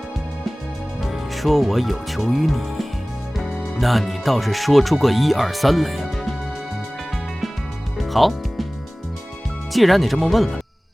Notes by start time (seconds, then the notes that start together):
Already playing: D#3 A3 B3 C#4 D#4 G#4 C#5 G#5
0.02 muted fingered electric bass stroke, closed hi-hat
0.16 D#2, kick, closed hi-hat
0.31 closed hi-hat
0.46 snare
0.60 C#2, closed hi-hat
0.75 F#1, closed hi-hat
0.89 closed hi-hat
1.01 B1 A3 C#4 D#4 G#4, kick, closed hi-hat
1.05 G4
1.12 G#4
1.18 closed hi-hat
1.32 closed hi-hat
1.47 kick, closed hi-hat
1.62 F#2, snare
1.76 closed hi-hat
1.90 kick, closed hi-hat
2.06 D#2, closed hi-hat
2.19 closed hi-hat
2.35 muted fingered electric bass stroke, closed hi-hat
2.48 C#2 A3 C#4 D#4 G#4, kick, closed hi-hat
2.64 closed hi-hat
2.79 snare
2.93 F#2, kick, closed hi-hat
3.07 B1, open hi-hat
3.22 closed hi-hat
3.35 E2 D3 E3 G#3 C#4 D4 G#4 F#5 B5, kick, closed hi-hat
3.39 F#4
3.51 closed hi-hat
3.65 closed hi-hat
3.80 kick, closed hi-hat
3.94 F#2 B4 C#5 E5, snare
4.10 closed hi-hat
4.23 C#5, closed hi-hat
4.39 G#2, closed hi-hat
4.46 G5
4.52 G#5, closed hi-hat
4.68 muted fingered electric bass stroke, closed hi-hat
4.81 F#2 F#5, kick, closed hi-hat
4.96 closed hi-hat
5.10 F#5, snare
5.25 closed hi-hat
5.40 D5, closed hi-hat
5.54 closed hi-hat
5.65 E2 D3 G#3 C#4, kick, closed hi-hat
5.69 F#4
5.84 closed hi-hat
5.98 F#5, closed hi-hat
6.12 C#5 D#5 F#5, kick, closed hi-hat
6.26 C#2, snare
6.41 closed hi-hat
6.55 closed hi-hat
6.71 G#2, closed hi-hat
6.84 closed hi-hat
6.99 D4 B4, muted fingered electric bass stroke, closed hi-hat
7.12 E2 B3 G#4, kick, closed hi-hat
7.28 F#4, closed hi-hat
7.41 G#3 E4, snare
7.57 D2 E3 C#4, kick, closed hi-hat
7.72 G#1, closed hi-hat
7.86 kick, closed hi-hat
7.96 C#2 C#3 G#3 B3 C#4 E4, kick, closed hi-hat
8.01 E4
8.15 closed hi-hat
8.30 closed hi-hat
8.44 kick, closed hi-hat
8.58 D2, snare
8.73 closed hi-hat
8.87 closed hi-hat
9.03 E2, closed hi-hat
9.15 G#4 E5 C#6, closed hi-hat
9.32 muted fingered electric bass stroke, closed hi-hat
9.45 D2, kick, closed hi-hat
9.61 closed hi-hat
9.75 snare
9.90 C#2, closed hi-hat
10.04 G#1, closed hi-hat
10.19 closed hi-hat
10.30 C#2 G#3 B3 C#4, kick, closed hi-hat
10.34 E4
10.48 closed hi-hat